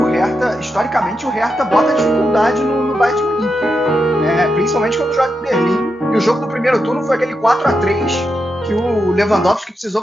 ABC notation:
X:1
M:4/4
L:1/16
Q:1/4=126
K:Bbphr
V:1 name="Alto saxophone"
^F4 z12 | B2 A6 A4 c4 | B2 A6 B6 z2 | z12 z2 B2 |
[K:Fphr] A4 c4 B2 A4 z2 |]
V:2 name="Grand piano"
[^C^D=B]4- [CDB] z a2 _b2 a2 ^f2 [CD=B^d]2 | [CEA]6- [CEA] z6 z [CEA]2 | [B,GA]6- [B,GA] z6 z [B,GB]2 | z16 |
[K:Fphr] [CFA]3 [CFA]6- [CFA] z4 [CFA]2 |]
V:3 name="Grand piano" clef=bass
[^D,,^D,]12- [D,,D,]2 z2 | [E,,E,]16 | [E,,E,]16 | z2 [E,B,D]6 [E,B,D]2 z6 |
[K:Fphr] [F,,,F,,]16 |]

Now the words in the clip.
o Hertha, historicamente o Hertha bota dificuldade no, no Bayern de Munique né? principalmente quando joga em Berlim. E o jogo do primeiro turno foi aquele 4 a 3 que o Lewandowski precisou